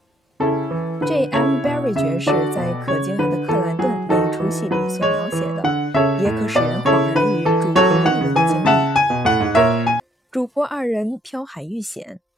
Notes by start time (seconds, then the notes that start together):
0.40 C#3 C#4 E4 A4
0.71 E3
1.01 D3 B4
1.33 C#3 E4 A4 C#5
1.64 B2
1.95 C#3 E5
2.27 D3 F#4 A4 D5
2.57 B2
2.87 C#3 C#5
3.19 D3 B4
3.48 E3 A4
3.79 F#3 G#4
4.09 D#3 D#4 F#4 A4
4.40 E3
4.71 F#3 B4
5.01 G#3 C#5
5.32 E3
5.64 D3 F#5
5.94 C#3 A4 C#5 E5
6.25 A2
6.55 B2 D5
6.85 C#3 E4 A4 C#5
7.15 D3 B4
7.45 E3 A4
7.75 F#3 F#4 A4 C#5
7.90 E3
8.05 D#3 F#5
8.21 C#3
8.36 E3 G#5
8.49 D#3
8.65 C#3 E5 F#5 A5
8.96 G#5
9.10 B2
9.25 A2 F#5
9.40 G#2
9.55 A#2 A#4 C#5 E5
9.87 G#5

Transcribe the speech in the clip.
J.M. Barry 爵士在《可敬爱的克莱顿》那一出戏里所描写的，也可使人恍然于主仆一轮的经历。主仆二人漂海遇险，